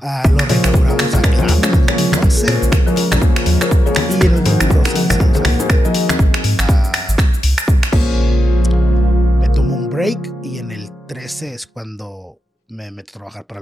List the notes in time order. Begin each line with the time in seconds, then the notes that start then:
0.24 A#1 C#3 F3 G#3 A#3 F4, kick, muted conga, shaker
0.39 finger snap, shaker
0.49 A#2 F3 A#3 C#4 F4 G#4 C5, open hi-hat
0.64 A#1 A#4, finger snap, muted conga, shaker
0.74 kick, high conga, shaker
0.89 A#3 C#4 F4 G#4 A#4, shaker
0.98 A#3, finger snap, open hi-hat, muted conga
1.13 A#1, low conga, shaker
1.23 A#3 C#4 F4 G#4 A#4 C5, finger snap, kick, low conga, shaker
1.38 F3, high conga, shaker
1.48 D#2, open hi-hat, muted conga, high conga
1.62 A#3 C#4 F4 G#4 C5, finger snap, shaker
1.72 A#3, kick, shaker
1.88 A#3 C#4 F4 G#4 C#5, finger snap, muted conga, shaker
1.97 F3, open hi-hat
2.12 A#4, finger snap, high conga, shaker
2.22 A#1 A#4, kick, muted conga, shaker
2.37 G#4, shaker
2.47 A#2 A#3 C#4 F4 G#4 C5, finger snap, open hi-hat
2.62 A#1, muted conga, shaker
2.72 A#4, finger snap, kick, high conga, shaker
2.87 F3 A#3 C#4 F4 G#4 A#4, shaker
2.96 open hi-hat, muted conga
3.11 A#1 C#4, finger snap, low conga, shaker
3.21 A#3 C#4 F4 G#4 C5, kick, high conga, shaker
3.36 finger snap, shaker
3.46 D#2 F3, open hi-hat, muted conga
3.61 A#3 C#4 F4 G#4 A#4 C5, finger snap, shaker
3.71 kick, shaker
3.86 A#3 C#4 F4 G#4 C#5, muted conga, high conga, shaker
3.96 A#3, finger snap, open hi-hat, high conga
4.11 shaker
4.20 G#1 D#3 A#4 F#5, finger snap, kick, muted conga, shaker
4.36 F3, shaker
4.46 G#2 A#3 D#4 F#4 G#4 C5, open hi-hat
4.60 G#1 C4, finger snap, muted conga, shaker
4.70 A#3, kick, high conga, shaker
4.85 A#3 D#4 F#4 G#4 A#4, finger snap, shaker
4.95 F3, open hi-hat, muted conga
5.10 G#1 A#4, finger snap, low conga, shaker
5.20 A#3 D#4 F#4 G#4 C5, kick, low conga, shaker
5.35 G#4, high conga, shaker
5.45 C2 A#3, finger snap, open hi-hat, muted conga, high conga
5.60 A#3 D#4 F#4 G#4 C5, shaker
5.70 A#4, finger snap, kick, shaker
5.85 F3 A#3 D#4 F#4 G#4 D#5, muted conga, shaker
5.94 open hi-hat
6.09 C4, finger snap, high conga, shaker
6.19 G#1, kick, shaker
6.34 finger snap, shaker
6.44 G#2, open hi-hat
6.59 G#1, finger snap, shaker
6.69 kick, shaker
6.84 shaker
6.94 finger snap, open hi-hat
7.08 G#1, shaker
7.18 finger snap, kick, shaker
7.34 shaker
7.43 C2, open hi-hat
7.58 finger snap, shaker
7.68 kick, shaker
7.83 finger snap, shaker
7.92 A#1 C#3 F3 G#3 A#3 C#4 F4 G#4 C5, kick, crash